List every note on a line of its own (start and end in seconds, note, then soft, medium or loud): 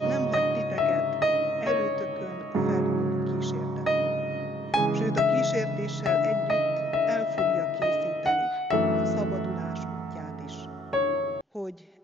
0.00 2.55 G#2 medium
0.00 2.55 C#3 medium
0.00 2.56 F#3 medium
0.00 1.66 C#5 medium
0.00 0.33 D#5 medium
0.33 0.79 D#5 medium
0.78 1.24 E5 medium
1.22 1.32 D#5 medium
1.66 3.39 C#5 medium
2.55 4.71 G#2 medium
2.55 4.72 C#3 medium
2.55 4.72 F#3 medium
3.86 4.78 D#5 medium
4.74 8.24 C#3 medium
4.74 8.25 E3 soft
4.74 8.25 G#3 medium
4.74 4.84 G#5 loud
5.17 6.04 E5 loud
6.06 6.52 E5 loud
6.50 6.96 D#5 medium
6.93 7.36 E5 medium
7.38 7.80 E5 medium
7.82 8.29 D#5 medium
8.26 8.73 F#5 medium
8.70 9.31 F#2 medium
8.70 9.31 E3 medium
8.70 9.32 A3 medium
8.70 10.44 E5 loud
10.93 11.41 C#5 medium